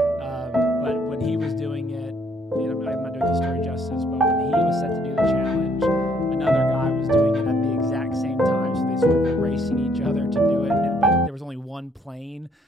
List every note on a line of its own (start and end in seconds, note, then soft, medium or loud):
0.00 1.16 E2 soft
0.00 0.57 D5 medium
0.00 0.54 E5 medium
0.54 1.18 E3 soft
0.54 1.18 B3 soft
0.54 1.18 E4 soft
0.54 0.88 E5 medium
0.87 2.50 A4 medium
1.21 3.19 A2 soft
2.52 3.21 A3 soft
2.52 3.21 C4 soft
2.52 2.88 C5 soft
2.56 3.22 E4 soft
2.86 3.23 E5 soft
3.21 5.18 F2 medium
3.21 4.26 F5 medium
3.58 4.23 A3 soft
3.91 5.18 C4 soft
4.21 4.87 A3 soft
4.21 4.56 G5 medium
4.53 5.19 F3 soft
4.53 5.22 F5 medium
4.88 5.20 A3 soft
5.18 7.09 C2 medium
5.18 5.86 E5 medium
5.53 6.17 E3 soft
5.82 6.50 C5 medium
5.87 7.10 G3 medium
6.19 6.80 E3 soft
6.47 7.11 C3 medium
6.47 7.14 E5 medium
6.82 7.12 E3 soft
7.09 9.02 A2 medium
7.09 8.44 D5 medium
7.46 8.09 C4 soft
7.78 9.02 E4 medium
8.10 8.73 C4 soft
8.39 9.04 G3 soft
8.39 9.06 C5 medium
8.74 9.05 C4 soft
9.02 11.03 E2 medium
9.02 10.41 B4 medium
9.38 10.04 G#3 soft
9.71 11.03 B3 soft
10.05 10.72 G#3 soft
10.36 10.73 D5 medium
10.40 11.05 E3 soft
10.70 11.06 G#3 soft
10.70 11.06 F5 medium
11.03 11.29 G5 medium
11.07 11.29 F2 medium